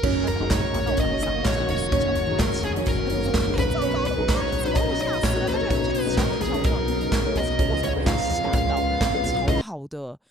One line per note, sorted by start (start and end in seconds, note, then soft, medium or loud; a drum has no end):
0.00 0.38 F#1 loud
0.00 3.54 D#3 medium
0.00 3.54 A#3 medium
0.00 0.38 C#4 medium
0.00 0.26 C#4 medium
0.00 0.38 D#4 medium
0.00 3.54 F#4 medium
0.00 0.38 F#4 medium
0.00 0.27 A#4 medium
0.00 0.38 A#4 medium
0.00 kick loud
0.00 crash medium
0.27 0.52 A#4 medium
0.27 closed hi-hat medium
0.27 floor tom medium
0.40 0.62 F#1 loud
0.40 0.84 C#4 medium
0.40 0.49 D#4 medium
0.40 0.84 D#4 medium
0.40 0.85 F#4 medium
0.40 0.85 G#4 medium
0.50 0.63 D#4 medium
0.50 1.00 C#5 medium
0.50 kick loud
0.50 snare loud
0.50 clap medium
0.50 closed hi-hat medium
0.74 0.96 A#1 medium
0.74 closed hi-hat medium
0.74 floor tom medium
0.87 1.19 C#4 medium
0.87 0.97 C#4 medium
0.87 1.19 D#4 medium
0.87 1.20 F#4 medium
0.87 1.20 A#4 medium
0.87 closed hi-hat soft
0.97 1.42 F#1 loud
0.97 1.21 D#5 medium
0.97 kick loud
0.97 closed hi-hat medium
1.11 1.21 C#4 medium
1.20 1.55 C#4 medium
1.20 1.56 D#4 medium
1.20 1.56 F#4 medium
1.20 1.56 C#5 medium
1.20 1.47 D#5 medium
1.20 closed hi-hat medium
1.35 1.57 A#3 medium
1.45 1.67 A#1 loud
1.45 1.68 C#5 medium
1.45 kick medium
1.45 snare loud
1.45 clap medium
1.45 closed hi-hat medium
1.58 1.90 C#4 medium
1.58 1.90 D#4 medium
1.58 1.91 F#4 medium
1.58 1.91 A#4 medium
1.68 1.91 F1 medium
1.68 2.42 C#5 medium
1.68 closed hi-hat medium
1.68 floor tom medium
1.92 2.27 F#1 loud
1.92 2.26 C#4 medium
1.92 2.15 C#4 medium
1.92 2.27 D#4 medium
1.92 2.27 F#4 medium
1.92 2.27 C#5 medium
1.92 kick loud
1.92 closed hi-hat medium
2.15 closed hi-hat medium
2.15 floor tom medium
2.29 2.51 F#1 medium
2.29 2.73 C#4 medium
2.29 2.73 D#4 medium
2.29 2.39 D#4 medium
2.29 2.74 F#4 medium
2.29 2.74 G#4 medium
2.39 2.53 D#4 medium
2.39 2.64 A#4 medium
2.39 kick loud
2.39 snare loud
2.39 clap medium
2.39 closed hi-hat medium
2.62 2.85 F1 medium
2.62 2.71 G#4 medium
2.62 closed hi-hat medium
2.62 floor tom medium
2.76 3.08 C#4 medium
2.76 2.87 C#4 medium
2.76 3.09 D#4 medium
2.76 3.09 F#4 medium
2.76 3.09 C#5 medium
2.76 closed hi-hat medium
2.86 3.31 F#1 loud
2.86 3.54 A#4 medium
2.86 kick loud
2.86 closed hi-hat medium
3.01 3.10 C#4 medium
3.10 3.45 C#4 medium
3.10 3.45 D#4 medium
3.10 3.45 F#4 medium
3.10 3.45 C#5 medium
3.10 closed hi-hat medium
3.23 3.46 A#3 medium
3.23 closed hi-hat soft
3.34 3.56 F#1 loud
3.34 kick medium
3.34 snare loud
3.34 clap medium
3.34 closed hi-hat medium
3.47 3.56 C#4 medium
3.47 3.57 D#4 medium
3.47 3.57 F#4 medium
3.47 3.58 G#4 medium
3.58 4.14 B1 loud
3.58 4.25 B2 medium
3.58 9.61 C#3 medium
3.58 5.44 B3 medium
3.58 4.14 C#4 medium
3.58 7.55 D#4 medium
3.58 4.14 D#4 medium
3.58 4.15 F#4 medium
3.58 4.15 B4 medium
3.58 4.06 B4 medium
3.58 kick loud
3.58 closed hi-hat medium
3.58 floor tom medium
3.81 4.04 C#4 medium
3.81 closed hi-hat medium
4.05 4.30 B4 medium
4.05 closed hi-hat medium
4.05 floor tom medium
4.18 4.40 B1 loud
4.18 4.62 C#4 medium
4.18 4.28 D#4 medium
4.18 4.62 D#4 medium
4.18 4.62 F#4 medium
4.18 4.63 G#4 medium
4.29 4.41 D#4 medium
4.29 4.77 C#5 medium
4.29 kick loud
4.29 snare loud
4.29 clap medium
4.29 closed hi-hat medium
4.52 4.74 B1 medium
4.52 closed hi-hat medium
4.52 floor tom medium
4.65 4.97 C#4 medium
4.65 4.75 C#4 medium
4.65 4.97 D#4 medium
4.65 4.97 F#4 medium
4.65 4.97 C#5 medium
4.65 closed hi-hat medium
4.75 5.20 B1 loud
4.75 5.00 D#5 loud
4.75 kick loud
4.75 closed hi-hat medium
4.89 4.99 C#4 medium
4.98 5.33 C#4 medium
4.98 5.34 D#4 medium
4.98 5.34 F#4 medium
4.98 5.34 C#5 medium
4.98 5.24 D#5 medium
4.98 closed hi-hat medium
5.13 5.35 B3 medium
5.13 closed hi-hat soft
5.23 5.45 A#1 medium
5.23 5.48 C#5 medium
5.23 kick medium
5.23 snare loud
5.23 clap medium
5.23 closed hi-hat medium
5.36 5.68 C#4 medium
5.36 5.68 D#4 medium
5.36 5.68 F#4 medium
5.36 5.69 B4 medium
5.46 5.68 A#1 medium
5.46 6.13 B2 medium
5.46 7.57 B3 medium
5.46 6.02 C#5 medium
5.46 closed hi-hat medium
5.46 floor tom medium
5.70 6.05 B1 loud
5.70 6.05 C#4 medium
5.70 5.93 C#4 loud
5.70 6.05 D#4 medium
5.70 6.05 F#4 medium
5.70 6.05 B4 medium
5.70 kick loud
5.70 closed hi-hat medium
5.95 closed hi-hat medium
6.02 6.21 B4 medium
6.06 6.29 B1 medium
6.06 6.51 C#4 medium
6.06 6.51 D#4 medium
6.06 6.16 D#4 medium
6.06 6.51 F#4 medium
6.06 6.51 B4 medium
6.17 6.30 D#4 medium
6.17 6.41 A#4 medium
6.17 kick loud
6.17 snare loud
6.17 clap medium
6.17 closed hi-hat medium
6.41 6.63 A#1 medium
6.41 6.65 G#4 medium
6.41 closed hi-hat medium
6.41 floor tom medium
6.54 6.86 C#4 medium
6.54 6.64 C#4 medium
6.54 6.86 D#4 medium
6.54 6.87 F#4 medium
6.54 6.87 A#4 medium
6.54 closed hi-hat medium
6.64 7.09 B1 loud
6.64 7.38 A#4 medium
6.64 kick loud
6.64 closed hi-hat medium
6.79 6.88 D#4 medium
6.88 7.23 B3 medium
6.88 7.22 C#4 medium
6.88 7.23 D#4 medium
6.88 7.23 F#4 medium
6.88 closed hi-hat medium
7.01 7.24 D#4 medium
7.01 closed hi-hat soft
7.12 7.34 C#2 medium
7.12 kick medium
7.12 snare loud
7.12 clap medium
7.12 closed hi-hat medium
7.25 7.57 C#4 medium
7.25 7.57 D#4 medium
7.25 7.58 F#4 medium
7.25 7.58 C#5 medium
7.35 7.58 B1 medium
7.35 7.84 D#5 medium
7.35 closed hi-hat medium
7.35 floor tom medium
7.58 7.93 C#2 loud
7.58 8.26 C#3 medium
7.58 9.61 B3 medium
7.58 7.93 C#4 medium
7.58 7.81 C#4 medium
7.58 7.93 F4 medium
7.58 9.61 F4 medium
7.58 7.94 G#4 medium
7.58 7.94 B4 medium
7.58 kick loud
7.58 closed hi-hat medium
7.83 7.90 C#5 medium
7.83 closed hi-hat medium
7.83 floor tom medium
7.96 8.18 C#2 loud
7.96 8.40 C#4 medium
7.96 8.05 D#4 medium
7.96 8.40 F4 medium
7.96 8.40 G#4 medium
7.96 8.40 B4 medium
8.06 8.19 D#4 medium
8.06 8.53 F5 medium
8.06 kick loud
8.06 snare loud
8.06 clap medium
8.06 closed hi-hat medium
8.30 8.52 F2 medium
8.30 closed hi-hat medium
8.30 floor tom medium
8.43 8.75 C#4 medium
8.43 8.53 C#4 medium
8.43 8.75 F4 medium
8.43 8.76 G#4 medium
8.43 8.76 A#4 medium
8.53 8.97 C#2 loud
8.53 9.45 F5 medium
8.53 kick loud
8.53 closed hi-hat medium
8.67 8.77 C#4 medium
8.77 9.12 C#4 medium
8.77 9.12 F4 medium
8.77 9.12 G#4 medium
8.77 9.12 B4 medium
8.77 closed hi-hat medium
8.90 9.13 B3 medium
9.01 9.23 F2 medium
9.01 kick loud
9.01 snare loud
9.01 clap medium
9.01 closed hi-hat medium
9.14 9.46 C#4 medium
9.14 9.46 F4 medium
9.14 9.46 G#4 medium
9.14 9.46 B4 medium
9.24 9.46 B1 medium
9.24 closed hi-hat medium
9.24 floor tom medium
9.47 9.61 C#2 loud
9.47 9.61 C#3 medium
9.47 9.61 C#4 medium
9.47 9.61 F4 medium
9.47 9.61 G#4 medium
9.47 9.61 B4 medium
9.47 9.61 D#5 loud
9.47 kick loud
9.47 closed hi-hat medium